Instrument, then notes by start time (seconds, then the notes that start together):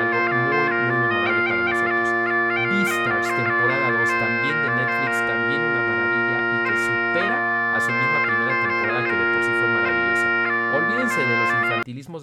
bagpipes
Already playing: A#2 A#3 F4 D5
0.12 C5
0.27 F5
0.31 D5
0.52 C5
0.68 A#4 D5
0.90 D5
1.11 D#5
1.26 F5 G5
1.46 G5
1.51 F5
1.67 G5
1.71 D5
1.86 F5
1.91 D5
2.26 D5 F5
2.50 F5
2.57 G5
2.65 F5
2.87 D#5 G5
3.06 F5
3.11 D5
3.25 F5
3.30 C5
3.46 D5 F5
3.70 C5
3.89 D5
4.09 C5
4.50 A#4
4.68 D5
4.88 C5
5.07 A#4
6.65 A#4 C5
7.21 D#5
7.29 D5
7.89 C5
8.24 F5
8.29 D5
8.50 C5
8.65 D5
8.69 C5
8.84 A#4
8.89 G#4
9.05 C5
9.10 A#4
9.86 A#4 C5
10.45 F5
10.50 D5
10.98 F5
11.02 D5
11.10 C5
11.50 D5
11.63 F5
11.71 D#5
11.79 F5